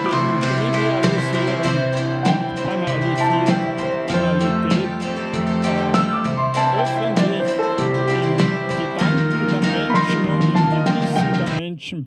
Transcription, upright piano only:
2.23 2.27 F#5 medium
2.28 3.17 G5 loud
3.20 3.49 A5 medium
3.51 3.64 G5 medium
3.66 3.80 E5 medium
3.83 4.11 C5 medium
4.14 4.72 C5 medium
5.94 6.14 E6 medium
6.13 6.34 D6 medium
6.37 6.56 C6 medium
6.56 6.76 A5 medium
6.79 6.97 G5 medium
6.97 7.17 E5 medium
7.19 7.38 D5 medium
7.40 7.59 C5 medium
7.59 7.78 A4 medium
7.78 7.96 G4 medium
7.98 9.17 G4 medium
9.90 9.93 B5 medium
9.95 10.54 C6 loud
10.55 10.69 A5 medium
10.71 10.85 D#5 medium
10.86 11.14 G5 medium
11.13 11.16 F#5 medium
11.13 11.46 G5 loud

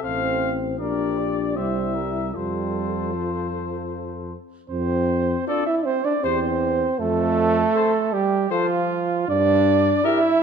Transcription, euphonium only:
0.03 0.76 C4 loud
0.79 1.58 D4 medium
1.56 2.34 G3 medium
2.35 3.15 G3 medium
3.14 4.32 F3 medium
4.70 5.44 C4 loud
5.48 5.66 D4 loud
5.67 5.87 E4 loud
5.86 6.04 C4 loud
6.05 6.13 D4 loud
6.23 7.01 C4 loud
6.99 8.14 A3 loud
8.13 8.50 G3 loud
8.51 9.27 F3 loud
9.28 10.03 D4 loud
10.04 10.43 E4 loud

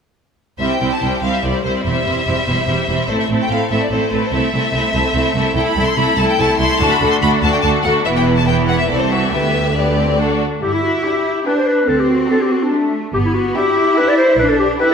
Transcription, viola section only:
0.59 0.80 G3 soft
0.59 0.80 C4 soft
0.81 1.02 G3 soft
0.81 1.02 C4 soft
1.03 1.23 G3 soft
1.03 1.23 C4 soft
1.24 1.43 G3 soft
1.24 1.43 C4 soft
1.44 1.64 G3 soft
1.44 1.64 C4 soft
1.65 1.85 G3 soft
1.65 1.85 C4 soft
1.87 2.05 G3 soft
1.87 2.06 C4 soft
2.07 2.26 G3 soft
2.07 2.26 C4 soft
2.27 2.47 G3 soft
2.27 2.47 C4 soft
2.49 2.68 G3 soft
2.49 2.68 C4 soft
2.69 2.88 G3 soft
2.69 2.88 C4 soft
2.89 3.09 G3 soft
2.89 3.09 C4 soft
3.10 3.30 A3 soft
3.10 3.30 C4 soft
3.31 3.50 A3 soft
3.31 3.50 C4 soft
3.51 3.70 A3 soft
3.51 3.70 C4 soft
3.71 3.91 A3 soft
3.71 3.91 C4 soft
3.92 4.11 A3 soft
3.92 4.11 C4 soft
4.12 4.32 A3 soft
4.12 4.32 C4 soft
4.33 4.52 A3 soft
4.33 4.53 C4 soft
4.54 4.72 A3 soft
4.54 4.72 C4 soft
4.73 4.93 A3 soft
4.73 4.93 C4 soft
4.94 5.14 A3 soft
4.94 5.14 C4 soft
5.15 5.34 A3 soft
5.15 5.34 C4 soft
5.35 5.54 A3 soft
5.35 5.55 C4 soft
5.55 5.75 A3 soft
5.55 5.75 E4 soft
5.77 5.96 A3 soft
5.77 5.96 E4 soft
5.97 6.17 A3 soft
5.97 6.17 E4 soft
6.18 6.38 A3 soft
6.18 6.38 E4 soft
6.39 6.59 A3 soft
6.39 6.59 E4 soft
6.60 6.79 A3 soft
6.60 6.80 E4 soft
6.81 7.00 A3 soft
6.81 7.00 D4 soft
7.01 7.22 A3 soft
7.01 7.22 D4 soft
7.23 7.42 A3 soft
7.23 7.43 D4 soft
7.44 7.63 A3 soft
7.44 7.63 D4 soft
7.64 7.84 A3 soft
7.64 7.84 D4 soft
7.85 8.05 A3 soft
7.85 8.05 D4 soft
8.05 8.44 E3 soft
8.05 8.44 B3 soft
8.47 8.88 E3 soft
8.47 8.88 B3 soft
8.89 9.32 E3 soft
8.89 9.31 C4 soft
9.33 9.76 D3 soft
9.33 9.75 B3 soft
9.77 10.18 D3 soft
9.77 9.98 B3 soft
9.98 10.19 C4 soft
10.19 10.41 D3 soft
10.19 10.42 D4 soft
11.04 11.36 D4 soft
11.46 11.77 D4 soft
12.30 12.61 D4 soft
12.73 13.04 D4 soft
13.56 13.86 D4 soft
13.97 14.28 D4 soft
14.80 14.94 D4 soft

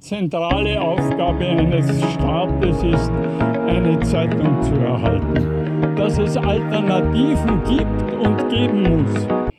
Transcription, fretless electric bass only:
0.51 0.74 C#2 medium
0.98 1.08 C#3 medium
1.28 1.38 C#2 medium
1.58 1.69 C#2 medium
1.72 1.95 C#3 medium
2.19 2.29 C#2 medium
2.49 2.59 C#2 medium
2.63 2.75 G#1 medium
2.80 2.90 A1 medium
2.93 3.16 A#1 medium
3.40 3.51 A#2 medium
3.71 3.81 A#1 medium
4.01 4.11 A#1 medium
4.14 4.37 A#2 medium
4.62 4.72 A#1 medium
4.75 4.88 A#2 medium
5.05 5.18 D#2 medium
5.22 5.32 D2 medium
5.35 5.58 D#2 medium
5.82 5.93 D#3 medium
6.13 6.23 D#2 medium
6.43 6.54 D#2 medium
6.57 6.80 D#3 medium
7.04 7.14 D#2 medium
7.34 7.45 D#2 medium
7.48 7.60 G#1 medium
7.64 7.75 G1 medium
7.78 8.01 G#1 medium
8.25 8.35 G#2 medium
8.55 8.65 G#2 medium
8.86 8.96 G#1 medium
8.99 9.22 G#2 medium
9.47 9.50 G#1 medium

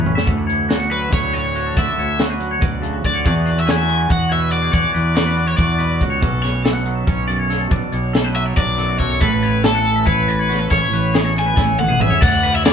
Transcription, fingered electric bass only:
0.05 0.15 A1 medium
0.27 1.09 D2 medium
1.13 1.73 D2 medium
1.77 1.87 D2 medium
1.98 2.58 D2 medium
2.62 3.02 D2 medium
3.05 3.26 D2 medium
3.26 4.07 E2 medium
4.11 4.71 E2 medium
4.73 4.84 E2 medium
4.95 5.55 E2 medium
5.58 5.99 E2 medium
6.01 6.23 C#2 medium
6.23 7.04 B1 medium
7.08 7.68 B1 medium
7.71 7.81 B1 medium
7.93 8.53 B1 medium
8.57 8.97 B1 medium
9.00 9.21 B1 medium
9.21 10.03 A1 medium
10.07 10.67 A1 medium
10.71 10.81 A1 loud
10.92 11.53 A1 medium
11.57 11.97 A1 medium
11.99 12.10 A1 medium
12.22 12.73 D2 loud

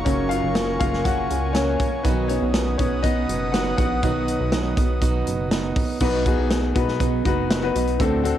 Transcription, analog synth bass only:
0.06 0.41 F#1 loud
0.44 0.78 F#1 medium
0.81 1.27 F#1 medium
1.31 1.77 C#2 medium
2.05 2.39 B1 loud
2.42 2.77 B1 loud
2.80 3.25 B1 medium
3.29 3.75 F#1 medium
3.78 4.01 A#1 loud
4.03 4.38 B1 loud
4.40 4.75 B1 medium
4.77 5.24 B1 medium
5.27 5.73 F#1 medium
6.01 6.36 B1 loud
6.39 6.73 B1 loud
6.76 7.22 B1 medium
7.25 7.71 F#1 medium
7.75 7.98 B1 medium
8.00 8.34 D2 loud

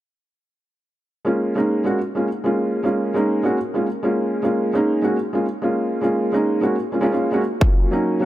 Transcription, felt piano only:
1.25 1.53 G#3 medium
1.25 1.54 A#3 medium
1.25 1.54 C#4 medium
1.25 1.54 F4 medium
1.55 1.83 G#3 medium
1.55 1.83 A#3 medium
1.55 1.83 C#4 medium
1.55 1.84 D#4 medium
1.84 1.97 G#3 medium
1.84 1.98 A#3 medium
1.84 1.98 C#4 medium
1.84 1.98 F#4 medium
2.15 2.27 G#3 medium
2.15 2.27 A#3 medium
2.15 2.27 C#4 medium
2.15 2.27 F4 medium
2.44 2.82 G#3 medium
2.44 2.82 A#3 medium
2.44 2.83 C#4 medium
2.44 2.83 F4 medium
2.83 3.12 G#3 medium
2.83 3.12 A#3 medium
2.83 3.13 C#4 medium
2.83 3.13 F4 medium
3.14 3.41 G#3 medium
3.14 3.42 A#3 medium
3.14 3.42 C#4 medium
3.14 3.42 D#4 medium
3.43 3.56 G#3 medium
3.43 3.57 A#3 medium
3.43 3.57 C#4 medium
3.43 3.57 F#4 medium
3.74 3.85 G#3 medium
3.74 3.86 A#3 medium
3.74 3.86 C#4 medium
3.74 3.86 F4 medium
4.03 4.41 G#3 medium
4.03 4.41 A#3 medium
4.03 4.41 C#4 medium
4.03 4.42 F4 medium
4.43 4.71 G#3 medium
4.43 4.71 A#3 medium
4.43 4.72 C#4 medium
4.43 4.72 F4 medium
4.73 5.00 G#3 medium
4.73 5.01 A#3 medium
4.73 5.01 C#4 medium
4.73 5.01 D#4 medium
5.02 5.15 G#3 medium
5.02 5.16 A#3 medium
5.02 5.16 C#4 medium
5.02 5.16 F#4 medium
5.33 5.44 G#3 medium
5.33 5.45 A#3 medium
5.33 5.45 C#4 medium
5.33 5.45 F4 medium
5.62 6.00 G#3 medium
5.62 6.00 A#3 medium
5.62 6.00 C#4 medium
5.62 6.01 F4 medium
6.01 6.30 G#3 medium
6.01 6.30 A#3 medium
6.01 6.31 C#4 medium
6.01 6.31 F4 medium
6.32 6.59 G#3 medium
6.32 6.60 A#3 medium
6.32 6.60 C#4 medium
6.32 6.60 D#4 medium
6.61 6.74 G#3 medium
6.61 6.75 A#3 medium
6.61 6.75 C#4 medium
6.61 6.75 F#4 medium
6.92 6.99 G#3 medium
6.92 7.00 A#3 medium
6.92 7.00 C#4 medium
6.92 7.01 F4 medium
7.01 7.10 G#3 medium
7.01 7.11 A#3 medium
7.01 7.11 C#4 medium
7.01 7.12 F4 medium
7.12 7.29 G#3 medium
7.12 7.30 A#3 medium
7.12 7.30 C#4 medium
7.12 7.30 F4 medium
7.32 7.40 G#3 medium
7.32 7.40 A#3 medium
7.32 7.41 C#4 medium
7.32 7.41 F#4 medium
7.60 7.89 F#3 medium
7.60 7.89 A#3 medium
7.60 7.90 C#4 medium
7.60 7.90 F4 medium
7.91 8.18 F#3 medium
7.91 8.19 A#3 medium
7.91 8.19 C#4 medium
7.91 8.19 D#4 medium
8.20 8.25 F#3 medium
8.20 8.25 A#3 medium
8.20 8.25 C#4 medium
8.20 8.25 F#4 medium

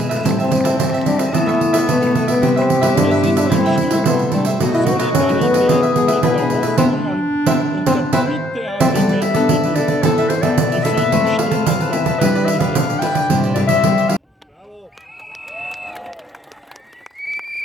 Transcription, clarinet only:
0.24 1.34 C4 medium
1.33 2.41 B3 medium
2.42 3.52 G4 loud
3.50 4.33 E4 medium
4.59 5.70 F#4 loud
5.69 6.24 G#4 loud
6.23 6.79 E4 medium
6.78 8.13 D4 loud
8.13 8.28 B4 medium
8.26 8.70 C5 medium
8.68 9.21 D5 medium
9.22 9.77 E5 medium
9.75 10.04 D5 medium
10.03 10.30 A4 medium
10.29 10.43 C5 medium
10.42 10.85 D5 medium
10.84 11.39 E5 loud
11.38 11.94 F5 medium
11.92 12.21 E5 medium
12.19 12.47 B4 loud
12.46 12.60 E5 medium
12.59 13.01 F5 medium
12.99 13.38 G5 loud
13.54 13.61 D5 medium
13.67 14.10 E5 loud
14.08 14.17 F5 medium

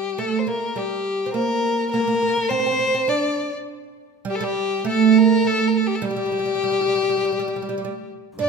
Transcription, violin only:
0.00 0.20 G4 medium
0.18 0.40 A4 medium
0.39 0.49 C5 medium
0.48 0.79 A#4 medium
0.77 1.32 G4 medium
1.33 1.87 A#4 loud
1.92 2.50 A#4 loud
2.49 3.10 C5 loud
3.09 3.53 D5 medium
4.30 4.37 G4 medium
4.35 4.45 A4 medium
4.43 4.86 G4 loud
4.88 5.19 A4 medium
5.18 5.48 A#4 loud
5.47 5.69 A4 loud
5.68 5.79 A#4 medium
5.77 5.88 A4 medium
5.86 5.96 G4 medium
5.95 6.06 A4 medium
6.05 8.09 G4 loud
8.41 8.48 D5 loud

